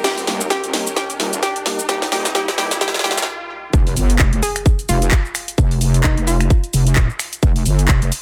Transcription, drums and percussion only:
0.04 kick loud
0.04 snare medium
0.04 closed hi-hat medium
0.04 shaker medium
0.18 open hi-hat medium
0.18 shaker soft
0.27 snare medium
0.27 open hi-hat loud
0.41 shaker medium
0.50 kick loud
0.50 snare medium
0.50 closed hi-hat medium
0.50 shaker medium
0.64 closed hi-hat medium
0.64 shaker soft
0.73 snare medium
0.73 open hi-hat loud
0.87 shaker medium
0.97 kick loud
0.97 snare medium
0.97 closed hi-hat medium
0.97 shaker medium
1.10 closed hi-hat medium
1.10 shaker soft
1.20 snare medium
1.20 open hi-hat loud
1.33 closed hi-hat soft
1.33 shaker medium
1.43 kick loud
1.43 snare medium
1.43 closed hi-hat medium
1.43 shaker medium
1.56 closed hi-hat medium
1.56 shaker soft
1.66 snare medium
1.66 open hi-hat loud
1.79 shaker medium
1.89 kick loud
1.89 snare medium
1.89 closed hi-hat medium
1.89 shaker medium
2.02 snare medium
2.02 open hi-hat medium
2.02 shaker soft
2.12 snare medium
2.12 open hi-hat loud
2.25 snare medium
2.25 closed hi-hat soft
2.25 shaker medium
2.35 kick loud
2.35 snare medium
2.35 closed hi-hat medium
2.35 shaker medium
2.48 snare medium
2.48 closed hi-hat medium
2.48 shaker soft
2.58 snare loud
2.58 open hi-hat loud
2.71 snare medium
2.71 closed hi-hat soft
2.71 shaker medium
2.81 kick loud
2.81 snare loud
2.81 closed hi-hat medium
2.81 shaker medium
2.88 snare medium
2.94 snare medium
2.94 open hi-hat medium
2.94 shaker soft
2.99 snare medium
3.04 snare loud
3.04 open hi-hat loud
3.11 snare loud
3.17 snare medium
3.17 closed hi-hat soft
3.17 shaker medium
3.22 snare medium
3.73 kick loud
3.73 shaker soft
3.87 open hi-hat medium
3.87 shaker soft
3.97 open hi-hat loud
3.97 shaker medium
4.10 closed hi-hat medium
4.10 shaker soft
4.19 kick loud
4.19 clap loud
4.19 shaker soft
4.33 closed hi-hat medium
4.33 shaker soft
4.43 open hi-hat loud
4.43 shaker medium
4.56 finger snap medium
4.56 closed hi-hat medium
4.56 shaker soft
4.66 kick loud
4.66 shaker soft
4.79 closed hi-hat soft
4.79 shaker soft
4.89 open hi-hat loud
4.89 shaker medium
5.02 closed hi-hat medium
5.02 shaker soft
5.11 kick loud
5.11 clap loud
5.11 shaker soft
5.25 shaker soft
5.35 finger snap medium
5.35 open hi-hat loud
5.35 shaker medium
5.48 closed hi-hat medium
5.48 shaker soft
5.58 kick loud
5.58 shaker soft
5.71 open hi-hat medium
5.71 shaker soft
5.81 open hi-hat loud
5.81 shaker medium
5.94 closed hi-hat medium
5.94 shaker soft
6.04 kick loud
6.04 clap loud
6.04 shaker soft
6.18 closed hi-hat medium
6.18 shaker soft
6.27 open hi-hat loud
6.27 shaker medium
6.41 finger snap medium
6.41 closed hi-hat medium
6.41 shaker soft
6.50 kick loud
6.50 shaker soft
6.64 closed hi-hat soft
6.64 shaker soft
6.73 open hi-hat loud
6.73 shaker medium
6.87 closed hi-hat medium
6.87 shaker soft
6.96 kick loud
6.96 clap loud
6.96 shaker soft
7.10 shaker soft
7.19 finger snap medium
7.19 open hi-hat loud
7.19 shaker medium
7.33 closed hi-hat medium
7.33 shaker soft
7.43 kick loud
7.43 shaker soft
7.56 open hi-hat medium
7.56 shaker soft
7.66 open hi-hat loud
7.66 shaker medium
7.79 closed hi-hat medium
7.79 shaker soft
7.88 kick loud
7.88 clap loud
7.88 shaker soft
8.02 closed hi-hat medium
8.02 shaker soft
8.12 open hi-hat loud
8.12 shaker medium

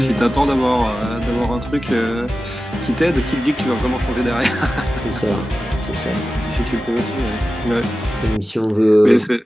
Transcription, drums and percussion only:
0.15 snare loud
0.15 open hi-hat medium
0.36 kick loud
0.36 open hi-hat medium
0.58 open hi-hat medium
0.80 kick medium
0.80 open hi-hat soft
1.02 snare loud
1.02 open hi-hat medium
1.22 kick loud
1.22 open hi-hat soft
1.44 kick medium
1.44 open hi-hat medium
1.66 open hi-hat soft
1.88 snare loud
1.88 open hi-hat medium
2.08 open hi-hat soft
2.29 kick medium
2.29 open hi-hat medium
2.51 open hi-hat medium
2.72 snare loud
2.72 open hi-hat medium
2.95 open hi-hat soft
3.16 kick loud
3.16 crash loud
3.16 crash medium
3.38 crash medium
3.59 snare loud
3.59 crash medium
3.80 kick medium
3.80 crash medium
4.00 kick loud
4.00 crash medium
4.23 crash medium
4.43 snare loud
4.43 crash medium
4.65 kick medium
4.65 crash medium
4.87 kick loud
4.87 crash medium
5.09 crash medium
5.29 snare loud
5.29 crash medium
5.51 kick medium
5.51 crash medium
5.72 kick loud
5.72 crash medium
5.93 crash medium
6.14 snare loud
6.14 crash medium
6.35 kick medium
6.35 crash medium
6.56 kick loud
6.56 crash medium
6.77 crash medium
6.98 snare loud
6.98 crash medium
7.18 kick medium
7.18 crash medium
7.40 kick loud
7.40 crash medium
7.61 crash medium
7.83 snare loud
7.83 crash medium
8.03 kick medium
8.03 crash medium
8.25 kick loud
8.25 crash medium

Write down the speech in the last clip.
si tu attends d'avoir euh, d'avoir un truc euh, qui t'aide, qui te dit que tu vas vraiment changer derrière. c'est ça, c'est ça. La difficulté aussi. Hein. Et si on veut